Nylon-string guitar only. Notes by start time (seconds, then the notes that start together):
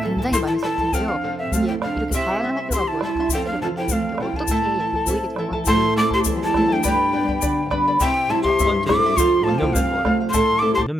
Already playing: A2
0.04 E3
0.33 E4
0.63 E3
0.93 F2
1.24 C3
1.54 A3
1.84 C3
2.14 C3
2.43 G3
2.72 G4
3.01 G3
3.32 F2
3.61 C3
3.90 A3
4.20 C3
4.49 A2
4.79 E3
5.08 C4
5.37 E3
5.67 A2
5.96 A3 C4 E4
6.26 E2
6.55 A3 C4 E4
6.85 G2
7.13 G3 B3 D4
7.44 D3
7.72 G3 B3 D4
8.02 C3
8.30 G3 C4 E4
8.60 G2
8.88 G3 C4 E4
9.18 F2
9.46 A3 C4 F4
9.75 C3
10.04 A3 C4 F4
10.34 A2
10.61 A3 C4 E4